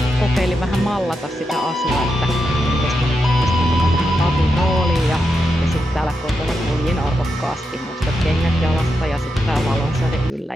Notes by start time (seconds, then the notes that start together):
Already playing: B1 B2 B3 F#4 B4
0.35 B0 B1, kick, snare, ride
0.74 muted distorted electric guitar stroke, muted fingered electric bass stroke, ride
1.12 ride
1.51 B5, snare, ride
1.88 B0 B1 B5, snare
2.09 D6
2.29 snare
2.45 D1 D2
2.65 high tom
2.83 B1 B2
3.03 high tom
3.24 B5
3.42 E1 E2, mid tom
3.61 mid tom
3.80 mid tom
3.99 F#1 F#2, mid tom
4.18 D1 D2, mid tom
4.38 floor tom
4.57 E1 E2 B5, floor tom
4.77 floor tom
4.94 B0 B1 B3 F#4 B4, kick, crash
5.13 E1 E2, kick
5.34 crash
5.72 B0 B1, crash
6.10 crash
6.29 A1 A2, kick
6.48 snare, crash
6.67 B0 B1
6.87 B0 B1, crash
7.04 B0 B1
7.24 crash
7.63 crash
8.02 B0 B1, kick, crash
8.21 E1 E2, kick
8.40 crash
8.78 B0 B1, crash
9.18 crash
9.36 A1 A2, kick
9.56 snare, crash
9.74 B0 B1
9.93 B0 B1, crash
10.12 B0 B1